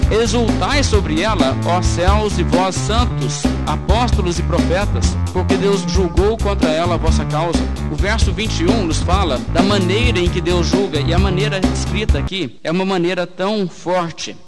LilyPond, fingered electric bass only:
\new Staff \with { instrumentName = "Fingered electric bass" } { \clef bass \time 9/8 \key a \phrygian \tempo 4. = 88 a,,16 r16 a,,4 g,,16 e,8 a,,16 r16 a,,16 r16 a,4~ a,16 | d,16 r16 d,8 r8 c16 c,8 d8 r16 c,8 d,16 r16 c,8 | d,16 r16 d,4 g,,16 f,16 f,16 f,16 r16 f,16 r16 f4~ f16 | c,16 r16 c,8 r8 a,16 bes,,16 d,16 d8 r16 c,8 d,16 r16 c,8 |
a,,16 r16 a,,4 g,,16 e,8 a,,16 r16 a,,16 r16 a,4~ a,16 | d,16 r16 d,8 r8 c16 c,8 d8 r16 c,8 d,16 r16 c,8 | }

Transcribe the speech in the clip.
Exultai sobre ela, ó céus e vós santos, apóstolos e profetas, porque Deus julgou contra ela a vossa causa. O verso 21 nos fala da maneira em que Deus julga, e a maneira descrita aqui é uma maneira tão forte.